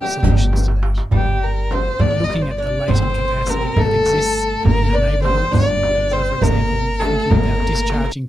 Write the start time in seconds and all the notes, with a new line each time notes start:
Already playing: G3 G4
0.23 G1, riq, frame drum, darbuka dum
0.53 darbuka tek, frame drum
0.68 darbuka ka
0.83 darbuka tek
0.98 darbuka ka
1.11 G1 G3, darbuka dum, frame drum
1.15 G4
1.43 A#4
1.71 C4 C5, darbuka tek, frame drum
1.99 G1 D4 D5, frame drum, darbuka dum
2.24 D#5
2.29 darbuka tek, frame drum
2.34 D5
2.42 C5
2.51 D5
2.58 D4 D5, darbuka ka
2.88 G1 C4 C5, frame drum, darbuka dum
2.95 C4
3.02 C4
3.10 C4
3.18 C4
3.25 C4
3.33 C4
3.39 C4
3.46 C4 A#4, darbuka tek, frame drum
3.53 C4
3.61 C4
3.76 G1 A3 A4, darbuka dum, frame drum
4.06 darbuka tek, frame drum
4.37 darbuka ka
4.63 G1 A#3, frame drum, darbuka dum
4.67 A#4
4.93 D4 D5
5.22 C4 C5, darbuka tek, frame drum
5.51 G1 D4 D5, frame drum, darbuka dum
5.83 darbuka tek, frame drum
5.95 D4
6.11 C4 C5, darbuka ka
6.41 G1 A#3 A#4, darbuka dum, frame drum
6.86 darbuka ka
7.00 A3 A4, darbuka tek, frame drum
7.29 G1 A#3 A#4, darbuka dum, frame drum
7.38 A#3
7.45 A#3
7.54 A#3
7.60 A#3, darbuka tek, frame drum
7.73 A#3, darbuka ka
7.81 A#3
7.85 A#3
7.90 A#3, darbuka tek
8.00 A#3, darbuka ka
8.06 A#3